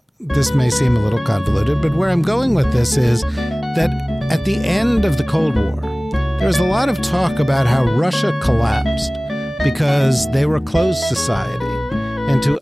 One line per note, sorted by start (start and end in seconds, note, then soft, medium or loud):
0.30 0.67 D2 medium
0.30 0.85 D3 medium
0.30 0.69 F#3 medium
0.30 0.69 A3 medium
0.30 0.69 C#4 medium
0.30 0.43 C#5 medium
0.46 0.60 B4 medium
0.58 0.71 A4 medium
0.71 0.84 D2 medium
0.71 1.11 F#3 medium
0.71 1.12 A3 medium
0.71 1.12 C#4 medium
0.71 1.13 B4 medium
0.87 1.37 D2 medium
0.87 1.43 A2 soft
1.15 1.35 F#3 soft
1.15 1.35 A3 soft
1.15 1.35 C#4 soft
1.15 2.29 C#5 medium
1.46 1.83 C#2 medium
1.46 2.02 C#3 medium
1.46 1.71 F#3 medium
1.46 1.71 A3 soft
1.46 1.71 E4 medium
1.75 2.02 F#3 soft
1.75 2.03 A3 medium
1.75 2.03 E4 medium
1.88 2.01 C#2 medium
2.05 2.42 C#2 medium
2.05 2.60 C#3 medium
2.20 2.59 F#3 medium
2.20 2.59 A3 medium
2.20 2.59 E4 medium
2.46 2.59 C#2 medium
2.63 3.00 D2 medium
2.63 3.19 D3 medium
2.63 2.80 A3 medium
2.63 2.81 B3 medium
2.63 2.81 F#4 medium
2.63 2.79 C#5 medium
2.78 2.92 B4 medium
2.91 3.19 A3 soft
2.91 3.19 B3 medium
2.91 3.19 F#4 medium
2.91 3.19 A4 medium
3.05 3.18 D2 medium
3.21 3.71 D2 medium
3.21 3.77 D3 medium
3.21 3.29 C#5 medium
3.36 3.75 A3 medium
3.36 3.75 B3 medium
3.36 3.75 F#4 medium
3.36 3.50 D5 medium
3.51 3.62 E5 medium
3.63 4.04 F#5 medium
3.80 4.17 C#2 loud
3.80 4.35 C#3 medium
3.80 3.97 A3 soft
3.80 3.97 C#4 medium
3.80 3.97 F#4 medium
4.08 4.35 A3 medium
4.08 4.36 C#4 medium
4.08 4.36 F#4 medium
4.08 4.21 E5 medium
4.21 4.34 C#2 medium
4.21 4.68 D5 medium
4.38 4.75 C#2 medium
4.38 4.93 C#3 soft
4.54 4.92 A3 medium
4.54 4.92 C#4 medium
4.54 4.92 F#4 medium
4.67 4.99 C#5 medium
4.79 4.92 C#2 medium
4.96 5.45 D2 medium
4.96 5.51 D3 medium
4.96 5.23 A3 medium
4.96 5.23 C#4 medium
4.96 5.23 F#4 medium
4.96 5.28 D5 medium
5.26 5.54 C#5 medium
5.37 5.77 A3 medium
5.37 5.77 C#4 medium
5.37 5.78 F#4 medium
5.54 6.03 D2 medium
5.54 6.09 A2 medium
5.54 5.69 B4 medium
5.82 5.99 A3 soft
5.82 6.00 C#4 soft
5.82 6.00 F#4 medium
5.82 6.10 A4 medium
6.12 6.61 C#2 medium
6.12 6.67 C#3 medium
6.12 6.51 A3 medium
6.12 6.51 E4 medium
6.12 6.52 F#4 medium
6.12 6.40 C#5 medium
6.41 6.47 E5 medium
6.54 6.93 A3 medium
6.54 6.93 E4 soft
6.54 6.94 F#4 medium
6.54 7.00 D5 medium
6.70 7.19 C#2 medium
6.70 7.25 C#3 medium
6.98 7.15 A3 medium
6.98 7.16 E4 medium
6.98 7.16 F#4 medium
6.98 7.30 C#5 medium
7.27 7.77 D2 medium
7.27 7.83 D3 medium
7.27 7.55 A3 medium
7.27 7.55 B3 medium
7.27 7.55 F#4 medium
7.27 7.56 D5 loud
7.56 7.83 C#5 medium
7.69 8.09 A3 medium
7.69 8.09 B3 medium
7.69 8.09 F#4 medium
7.85 8.35 D3 medium
7.85 8.41 D3 medium
7.85 7.99 B4 medium
8.13 8.38 A3 medium
8.13 8.39 B3 soft
8.13 8.39 F#4 medium
8.13 8.68 C#5 loud
8.43 8.93 C#2 medium
8.43 8.99 C#3 medium
8.43 8.82 A3 medium
8.43 8.83 C#4 soft
8.43 8.83 F#4 medium
8.72 8.79 F#5 loud
8.84 9.24 A3 medium
8.84 9.25 C#4 medium
8.84 9.25 F#4 medium
8.84 9.27 E5 medium
9.01 9.51 D2 medium
9.01 9.56 C#3 medium
9.29 9.47 A3 soft
9.29 9.47 C#4 soft
9.29 9.47 F#4 medium
9.29 9.57 D5 medium
9.59 10.08 D#2 medium
9.59 10.15 D#3 medium
9.59 9.99 A3 medium
9.59 9.99 B3 medium
9.59 9.99 F#4 medium
9.59 9.73 D#5 loud
9.88 10.00 F#5 medium
10.00 10.41 A3 medium
10.00 10.41 B3 medium
10.00 10.41 F#4 medium
10.00 10.42 E5 medium
10.17 10.66 D#2 medium
10.17 10.73 D#3 medium
10.45 10.70 A3 soft
10.45 10.70 B3 soft
10.45 10.71 F#4 medium
10.74 11.24 E2 medium
10.74 11.31 E3 medium
10.74 11.03 B3 medium
10.74 11.03 D4 medium
10.74 11.03 G#4 medium
10.74 11.01 E5 loud
11.02 11.09 E5 loud
11.16 11.57 B3 medium
11.16 11.57 D4 soft
11.16 11.57 G#4 medium
11.16 11.58 C#5 medium
11.33 11.83 B1 medium
11.33 11.89 B2 medium
11.60 11.79 B3 soft
11.60 11.79 D4 soft
11.60 11.79 G#4 medium
11.60 11.92 B4 medium
11.90 12.41 A1 medium
11.90 12.47 A2 medium
11.90 12.30 E3 medium
11.90 12.31 A3 medium
11.90 12.31 C#4 medium
11.90 12.19 C#5 loud
12.17 12.55 B4 loud
12.32 12.49 E3 medium
12.32 12.55 A3 medium
12.32 12.55 C#4 medium
12.50 12.55 A2 medium
12.50 12.55 E3 medium